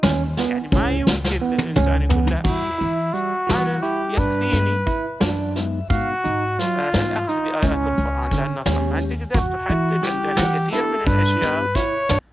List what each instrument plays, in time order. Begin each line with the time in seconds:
0.03 upright bass D#2, tine electric piano C#4, snare, closed hi-hat
0.37 tine electric piano B3, snare, closed hi-hat
0.72 upright bass C#2, tine electric piano C#4, tonewheel organ C#4 E4 G#4, kick, closed hi-hat
1.07 upright bass C#2, snare
1.24 snare
1.41 tine electric piano B3
1.58 high tom
1.76 upright bass C#2, tine electric piano C#4, mid tom
2.10 tine electric piano B3, floor tom
2.27 floor tom
2.44 upright bass E2, tonewheel organ G3 E4 F#4, trumpet E4, tine electric piano F#4, kick, crash
2.79 upright bass E3, tine electric piano E4, closed hi-hat
3.13 tine electric piano G3, trumpet F#4, closed hi-hat
3.47 upright bass E3, tonewheel organ G3 E4 F#5, tine electric piano F#4, snare, closed hi-hat
3.83 tine electric piano E4, trumpet G4, closed hi-hat
4.17 upright bass G2, tine electric piano D4, trumpet B4, kick, closed hi-hat
4.52 upright bass G2, tonewheel organ G3 B3 D4, snare, closed hi-hat
4.86 tine electric piano E4, kick, closed hi-hat
5.20 upright bass F#2, tine electric piano D4, tonewheel organ D5, snare, closed hi-hat
5.55 tonewheel organ G#3 B3 D#4 E5, snare, closed hi-hat
5.90 upright bass G#2, tonewheel organ G#3 B3 D#4, trumpet F#4, tine electric piano F5, kick, closed hi-hat
6.24 upright bass G#2, tine electric piano D#4, closed hi-hat
6.59 tine electric piano F#3, trumpet F4, snare, closed hi-hat
6.94 upright bass G#2, tonewheel organ G#3 B3 D#4, tine electric piano F4, snare, closed hi-hat
7.28 trumpet D#4, tine electric piano D#4, closed hi-hat
7.62 upright bass C#2, tonewheel organ G#3 C#4 E4, tine electric piano C#4, trumpet C#4, kick, closed hi-hat
7.98 upright bass C#2, closed hi-hat
8.32 tine electric piano D3, kick, snare, closed hi-hat
8.65 upright bass D#2, tonewheel organ G#3 C#4 G4, tine electric piano C#4, snare, closed hi-hat
9.00 closed hi-hat
9.34 upright bass E2, tine electric piano F#4, trumpet F#4, kick, closed hi-hat
9.69 upright bass E3, tine electric piano E4, closed hi-hat
10.02 tonewheel organ G3 E4 F#5, tine electric piano G4, snare, closed hi-hat
10.07 trumpet G4
10.37 upright bass E3, tine electric piano F#5, snare, closed hi-hat
10.72 tonewheel organ B3 D4 G4, tine electric piano E4, trumpet A4, snare, closed hi-hat
11.06 upright bass G2, tine electric piano D4, trumpet B4, kick, closed hi-hat
11.41 upright bass G2, tonewheel organ B3 D4 G4, snare, closed hi-hat
11.75 tine electric piano E4, trumpet C#5, kick, snare, closed hi-hat
12.09 upright bass G2, tine electric piano D4, snare, closed hi-hat